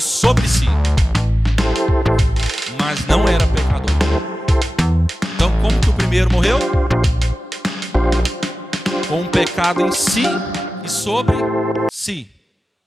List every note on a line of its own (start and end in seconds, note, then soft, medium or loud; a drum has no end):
0.24 0.65 A#1 loud
0.24 closed hi-hat soft
0.37 snare loud
0.37 closed hi-hat medium
0.54 closed hi-hat medium
0.67 0.95 D2 loud
0.85 closed hi-hat soft
0.97 1.12 A1 medium
0.97 kick loud
0.97 closed hi-hat medium
1.15 1.73 A1 loud
1.15 snare soft
1.15 closed hi-hat soft
1.45 snare soft
1.58 2.02 E4 medium
1.58 2.02 G4 medium
1.58 2.02 A4 medium
1.58 2.01 C5 medium
1.58 snare loud
1.58 closed hi-hat medium
1.76 closed hi-hat soft
1.88 kick medium
2.05 2.47 A1 medium
2.05 2.19 E4 medium
2.05 2.19 G4 medium
2.05 2.19 A4 medium
2.05 2.19 C5 loud
2.19 kick loud
2.19 closed hi-hat medium
2.36 closed hi-hat soft
2.40 closed hi-hat soft
2.43 closed hi-hat soft
2.46 closed hi-hat soft
2.49 closed hi-hat soft
2.54 closed hi-hat soft
2.58 closed hi-hat soft
2.62 closed hi-hat soft
2.66 closed hi-hat soft
2.79 snare loud
2.79 closed hi-hat medium
2.97 closed hi-hat soft
3.09 3.54 A1 medium
3.09 3.35 E4 medium
3.09 3.35 G4 medium
3.09 3.35 A4 medium
3.09 3.35 C5 loud
3.27 snare soft
3.27 closed hi-hat soft
3.40 kick loud
3.40 closed hi-hat medium
3.57 3.85 C2 loud
3.57 snare medium
3.57 closed hi-hat soft
3.70 kick medium
3.87 4.15 D2 loud
3.87 snare soft
3.87 closed hi-hat soft
4.01 4.18 E4 medium
4.01 4.18 G4 medium
4.01 4.18 A4 medium
4.01 4.18 C5 medium
4.01 snare loud
4.01 closed hi-hat medium
4.48 4.61 E4 medium
4.48 4.61 G4 medium
4.48 4.61 A4 medium
4.48 4.61 C5 medium
4.48 kick loud
4.48 closed hi-hat soft
4.62 closed hi-hat medium
4.79 5.06 E2 loud
4.79 closed hi-hat soft
5.09 closed hi-hat soft
5.22 snare loud
5.22 closed hi-hat medium
5.39 5.80 A1 medium
5.39 closed hi-hat soft
5.70 snare soft
5.70 closed hi-hat soft
5.82 5.97 A#1 loud
5.82 kick loud
5.82 closed hi-hat medium
6.00 6.57 A#1 loud
6.00 snare medium
6.00 closed hi-hat soft
6.30 snare soft
6.43 6.87 D4 medium
6.43 6.87 F4 medium
6.43 6.87 G4 medium
6.43 6.87 C5 medium
6.43 snare loud
6.43 closed hi-hat medium
6.61 closed hi-hat soft
6.73 kick medium
6.90 7.32 A#1 loud
6.90 7.04 D4 medium
6.90 7.04 F4 medium
6.90 7.04 G4 medium
6.90 7.04 C5 loud
7.04 kick loud
7.04 closed hi-hat medium
7.22 closed hi-hat medium
7.52 closed hi-hat soft
7.65 snare loud
7.65 closed hi-hat medium
7.82 closed hi-hat medium
7.94 8.25 A#1 loud
7.94 8.20 D4 medium
7.94 8.20 F4 medium
7.94 8.20 G4 medium
7.94 8.20 C5 medium
8.12 snare soft
8.12 closed hi-hat soft
8.25 closed hi-hat medium
8.43 snare medium
8.43 closed hi-hat medium
8.73 snare soft
8.73 closed hi-hat soft
8.86 9.03 D4 medium
8.86 9.03 F4 medium
8.86 9.03 G4 medium
8.86 9.03 C5 medium
8.86 snare loud
8.86 closed hi-hat medium
9.03 closed hi-hat medium
9.33 9.46 D4 medium
9.33 9.46 F4 medium
9.33 9.46 G4 medium
9.33 9.46 A#4 medium
9.33 closed hi-hat soft
9.47 closed hi-hat medium
9.64 closed hi-hat medium
9.76 9.94 D4 medium
9.76 9.94 F4 medium
9.76 9.94 G4 medium
9.76 9.94 C5 medium
9.94 closed hi-hat soft
10.07 snare loud
10.07 closed hi-hat medium
10.24 10.37 D4 loud
10.24 10.37 F4 medium
10.24 10.37 G4 medium
10.24 10.37 F5 loud
10.24 closed hi-hat medium
10.54 snare soft
10.54 closed hi-hat soft
10.67 11.89 A3 medium
10.67 11.89 E4 medium
10.67 11.89 G4 medium
10.67 11.89 C5 medium
10.67 closed hi-hat medium
10.85 closed hi-hat soft
11.28 11.71 E4 medium
11.28 11.71 G4 medium
11.28 11.71 A4 medium
11.28 11.71 C5 medium
11.28 closed hi-hat medium
11.45 closed hi-hat soft
11.75 11.89 E4 medium
11.75 11.89 G4 medium
11.75 11.89 A4 medium
11.75 11.89 C5 medium